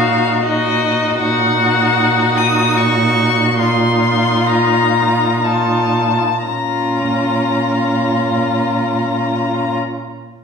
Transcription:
Already playing: A#2 D#4 F#4 F5
0.43 D#4 F#4 D#5
1.20 A#2 D#4 F#4 F#5
2.37 D#6
2.78 C#6
3.59 D#4 F4 C6
4.47 A#5
5.44 D#4 F4 A5
6.47 A#2 C#4 F4 A#5

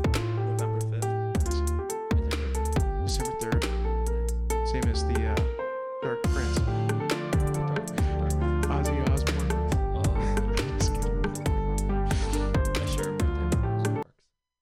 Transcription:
0.04 A2 A4, kick
0.15 F4, snare, clap, closed hi-hat
0.37 G4
0.59 A4, closed hi-hat
0.81 closed hi-hat
1.02 G4, closed hi-hat
1.35 D2, kick, closed hi-hat
1.40 closed hi-hat
1.46 F4, closed hi-hat
1.51 closed hi-hat
1.67 D#2, closed hi-hat
1.79 G4
1.89 A4, closed hi-hat
2.11 D2 A#4, kick
2.32 snare, clap, closed hi-hat
2.44 C2
2.55 A4, closed hi-hat
2.60 D2
2.65 closed hi-hat
2.73 G1 G4, kick, closed hi-hat
2.80 closed hi-hat
2.98 G2
3.09 G1, closed hi-hat
3.14 closed hi-hat
3.20 A4, closed hi-hat
3.25 closed hi-hat
3.41 closed hi-hat
3.52 A#1 A#4, kick
3.63 G4, snare, clap, closed hi-hat
3.85 A4
4.07 A#4, closed hi-hat
4.29 closed hi-hat
4.50 A4, closed hi-hat
4.83 D2, kick, closed hi-hat
4.94 G4
5.15 cross-stick, closed hi-hat
5.26 A4
5.37 A#4, kick, snare
5.59 C5
6.02 A#4
6.24 D2 D3 F4, kick, closed hi-hat, crash
6.46 F3
6.57 A2, kick, closed hi-hat
6.67 A3 G4
6.89 D4, cross-stick, closed hi-hat
7.00 A4
7.10 F4 D5, snare, clap, closed hi-hat
7.33 D3 G4, kick, closed hi-hat
7.40 closed hi-hat
7.47 closed hi-hat
7.54 F3 A4, closed hi-hat
7.76 A3, cross-stick
7.88 closed hi-hat
7.98 D2 D3 G4, kick, closed hi-hat
8.20 F3
8.30 closed hi-hat
8.41 F4
8.63 D4, cross-stick, closed hi-hat
8.74 G4
8.85 A4 D5, closed hi-hat
9.07 D2 D3 A#4, kick
9.17 closed hi-hat
9.28 F3, snare, clap
9.39 C2, closed hi-hat
9.50 A3 A4, cross-stick, closed hi-hat
9.56 D2
9.72 G1 G2 G4, kick, closed hi-hat
9.94 G2 D3
10.04 G1, kick, closed hi-hat
10.15 G3 A4
10.37 A#3, cross-stick, closed hi-hat
10.48 A#4
10.58 D3 D4 G4, snare, clap, closed hi-hat
10.70 G1
10.81 F1 G2 A4, kick, closed hi-hat
10.88 closed hi-hat
10.95 closed hi-hat
11.02 D3 A#4, closed hi-hat
11.24 G3, cross-stick
11.35 closed hi-hat
11.46 G1 G2 A4, kick, closed hi-hat
11.67 D3
11.78 closed hi-hat
11.89 G3 G4
12.11 G1 A#3, kick, cross-stick, closed hi-hat
12.22 A4
12.33 D4 A#4, closed hi-hat
12.54 G1 G2 C5, kick
12.65 closed hi-hat
12.76 G2 D3, snare, clap
12.87 G1, closed hi-hat
12.93 closed hi-hat
12.98 G3 A#4, closed hi-hat
13.03 closed hi-hat
13.20 D2 D3 F4, kick, closed hi-hat
13.42 F3
13.52 A2, kick, closed hi-hat
13.63 A3 G4
13.85 D4, cross-stick, closed hi-hat
13.96 A4

